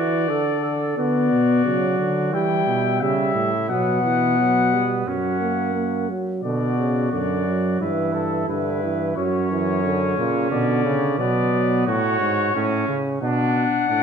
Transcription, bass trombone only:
0.97 1.29 D3 medium
1.31 1.64 B2 medium
1.65 1.98 C#3 medium
1.99 2.34 D3 medium
2.32 2.66 E3 medium
2.67 3.03 B2 medium
3.02 3.34 C#3 medium
3.35 3.71 A2 medium
3.69 5.06 B2 medium
5.06 6.07 F#2 medium
6.44 7.09 B2 medium
7.13 7.80 F#2 medium
7.81 8.48 G2 medium
8.49 9.15 G2 medium
9.17 10.16 F#2 medium
10.18 10.51 A#2 medium
10.51 10.84 B2 medium
10.85 11.18 C#3 medium
11.19 11.85 B2 medium
11.87 12.20 A2 medium
12.20 12.54 G#2 medium
12.55 12.88 A2 medium
12.88 13.21 C#3 medium
13.22 13.65 B2 medium
13.90 14.02 A2 medium

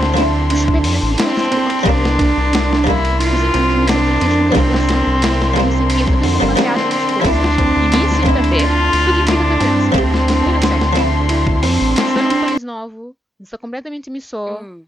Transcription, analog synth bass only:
0.00 0.86 D2 medium
0.85 1.00 F2 medium
1.03 1.16 A1 medium
1.86 2.34 C2 loud
2.37 3.51 C2 medium
3.54 4.18 C2 medium
4.22 4.51 F2 medium
4.55 5.03 C2 loud
5.07 6.25 C2 medium
6.24 6.39 F2 loud
6.42 6.55 G1 medium
7.25 7.73 D2 loud
7.76 8.90 D2 medium
8.93 9.58 D2 medium
9.61 9.90 G2 medium
9.94 10.42 D2 loud
10.46 11.65 D2 medium
11.63 11.79 F2 loud
11.81 11.95 A1 medium

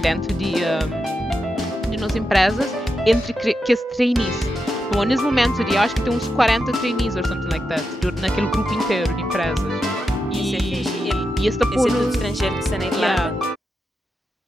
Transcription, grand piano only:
0.53 0.68 C5 medium
0.67 0.94 D5 medium
0.92 1.05 E5 medium
1.04 1.32 G5 loud
1.30 1.45 F5 medium
1.43 1.54 E5 medium
1.56 1.93 E5 medium
2.60 2.65 C5 medium
2.73 3.00 D5 medium
2.98 3.12 E5 medium
3.11 3.17 D5 medium
3.36 3.64 C5 medium
3.62 3.99 B4 medium
4.93 5.17 E6 medium
5.18 5.43 D6 medium
5.45 5.69 C6 medium
5.70 6.06 E6 medium
6.48 6.61 D6 medium
6.61 6.74 C6 medium
6.73 7.21 E6 medium
7.24 7.72 F6 medium
8.53 8.67 D6 loud
8.66 8.78 C6 loud
8.79 9.25 B5 medium
9.22 9.30 C#6 medium
9.30 9.78 D6 medium
11.11 11.64 E6 loud
11.62 12.10 D6 loud
13.17 13.41 E6 medium
13.41 13.56 D6 loud

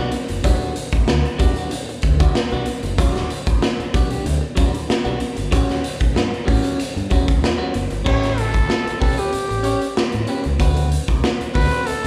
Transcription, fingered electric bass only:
0.30 0.40 F#1 medium
0.45 0.57 E1 loud
0.93 1.04 G1 medium
1.08 1.20 D2 loud
1.40 1.52 E2 loud
2.03 2.26 D2 medium
2.52 2.63 B1 medium
2.83 2.99 F#1 loud
2.98 3.21 E1 loud
3.47 3.58 G1 medium
3.79 muted fingered electric bass stroke medium
3.94 4.17 B1 medium
4.26 4.38 D2 loud
4.58 4.70 E2 loud
4.89 muted fingered electric bass stroke soft
5.06 5.16 B1 medium
5.37 5.48 G1 medium
5.53 5.65 A1 loud
6.01 6.12 B1 medium
6.15 6.28 G2 loud
6.48 6.60 A2 loud
6.96 7.07 G2 medium
7.11 7.23 E2 loud
7.29 7.39 C#2 medium
7.43 7.55 E2 medium
7.75 7.87 F#1 medium
7.92 8.03 G1 medium
8.06 8.55 A1 loud
8.55 8.66 G1 medium
8.87 muted fingered electric bass stroke medium
9.02 9.14 B1 medium
9.34 muted fingered electric bass stroke soft
9.51 9.73 A1 medium
10.14 10.25 A2 medium
10.46 10.56 C#2 loud
10.60 10.95 D2 loud
11.09 11.19 C2 medium
11.41 muted fingered electric bass stroke soft
11.56 11.68 D2 medium
11.88 muted fingered electric bass stroke soft

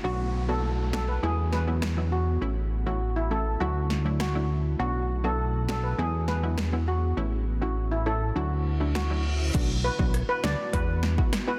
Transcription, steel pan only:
0.04 0.17 F#4 medium
0.49 0.61 A4 medium
0.93 1.06 A4 medium
1.08 1.21 B4 medium
1.23 1.35 G#4 medium
1.53 1.65 B4 medium
2.12 2.25 F#4 medium
2.87 2.99 F#4 medium
3.16 3.29 E4 medium
3.31 3.43 A4 medium
3.60 4.02 F#4 medium
4.20 4.62 F#4 medium
4.80 4.92 F#4 loud
5.24 5.36 A4 medium
5.69 5.81 A4 medium
5.84 5.96 B4 medium
5.99 6.11 G#4 medium
6.28 6.41 B4 medium
6.88 7.00 F#4 medium
7.62 7.74 F#4 medium
7.92 8.04 E4 medium
8.06 8.19 A4 medium
8.36 8.78 F#4 medium
8.95 9.37 F#4 medium
9.84 9.97 B4 medium
10.29 10.41 B4 medium
10.44 10.56 D5 medium
10.73 11.15 B4 loud
11.48 11.58 B4 medium

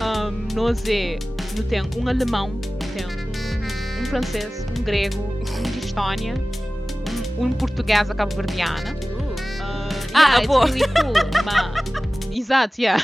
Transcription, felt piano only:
0.00 2.12 G2 medium
0.00 0.14 G3 loud
0.14 0.25 G3 loud
1.03 1.73 D4 medium
1.74 1.91 G3 medium
2.10 2.27 G3 loud
2.63 2.80 G2 medium
2.99 3.09 G3 loud
4.05 4.57 D4 medium
4.59 4.75 G3 medium
4.94 5.11 G3 loud
5.47 5.64 G2 medium
5.83 5.93 G3 loud
6.89 7.41 D4 medium
7.42 7.58 D4 medium
7.78 7.95 G3 loud
8.31 8.48 G2 medium
9.02 9.13 G3 medium
9.73 10.25 D4 medium
10.26 10.43 G3 medium
10.62 10.79 G3 loud
11.15 11.32 G2 medium
11.86 11.97 G3 loud

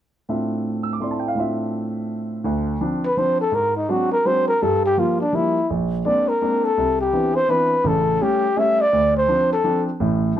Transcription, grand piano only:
0.29 1.33 A2 soft
0.29 0.99 A3 soft
0.29 1.00 C4 soft
0.29 1.36 D4 soft
0.29 1.37 F4 soft
0.29 1.37 E5 soft
0.83 0.94 E6 soft
0.93 1.04 D6 soft
1.00 1.35 A3 soft
1.00 1.36 C4 soft
1.00 1.37 E4 soft
1.00 1.38 D5 soft
1.00 1.16 C6 soft
1.11 1.25 A5 soft
1.20 1.30 G5 soft
1.28 1.40 F5 medium
1.35 2.43 A2 soft
1.35 2.44 A3 soft
1.35 2.45 C4 soft
1.35 2.45 D4 soft
1.39 2.46 F4 soft
1.39 2.46 E5 soft
2.44 2.75 D2 medium
2.44 2.75 D3 medium
2.81 3.04 F3 soft
2.81 3.05 C4 soft
2.81 3.05 D4 soft
3.17 3.40 F3 soft
3.17 3.41 C4 soft
3.17 3.41 D4 soft
3.52 3.83 G#2 medium
3.89 4.12 F#3 soft
3.89 4.12 G#3 soft
3.89 4.13 C4 soft
3.89 4.13 D4 medium
4.25 4.49 F#3 soft
4.25 4.48 G#3 soft
4.25 4.49 C4 soft
4.25 4.49 D4 soft
4.62 4.92 G2 medium
4.62 4.92 G3 medium
4.97 5.21 F3 soft
4.97 5.21 G3 soft
4.97 5.21 A#3 medium
5.33 5.56 F3 soft
5.33 5.57 G3 soft
5.33 5.57 A#3 soft
5.70 6.00 A#1 medium
6.05 6.29 G#3 soft
6.05 6.29 A#3 soft
6.05 6.29 C4 soft
6.05 6.29 D4 medium
6.42 6.65 G#3 soft
6.42 6.65 A#3 soft
6.42 6.65 C4 soft
6.42 6.65 D4 soft
6.77 7.08 C2 medium
7.13 7.37 E3 soft
7.13 7.36 B3 soft
7.13 7.37 C4 soft
7.13 7.37 D4 soft
7.48 7.72 E3 soft
7.48 7.72 B3 soft
7.48 7.73 C4 soft
7.48 7.73 D4 soft
7.84 8.15 A1 medium
7.84 8.15 C#3 medium
8.21 8.45 G3 soft
8.21 8.45 A3 soft
8.21 8.45 C#4 medium
8.56 8.80 G3 soft
8.56 8.80 A3 soft
8.56 8.81 C#4 medium
8.93 9.23 D2 medium
9.28 9.52 F3 soft
9.28 9.52 C4 soft
9.28 9.52 D4 medium
9.64 9.88 F3 soft
9.64 9.88 C4 soft
9.64 9.88 D4 medium
10.00 10.31 A1 medium
10.00 10.31 A2 medium

